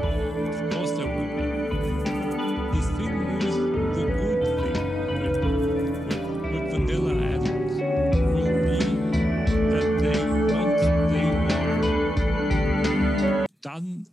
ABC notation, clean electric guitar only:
X:1
M:4/4
L:1/16
Q:1/4=89
K:Amix
V:1 name="Clean electric guitar"
[E,B]2 D2 B2 G2 D2 B2 G2 B2 | [E,B]2 C2 B2 ^D2 C2 A B D2 B2 | [E,B]2 D2 B2 E2 D,2 F2 C2 F2 | E,2 D2 A,2 E2 A,2 D2 A,2 D2 |
E,2 G2 D2 B2 D2 G2 D2 G2 |]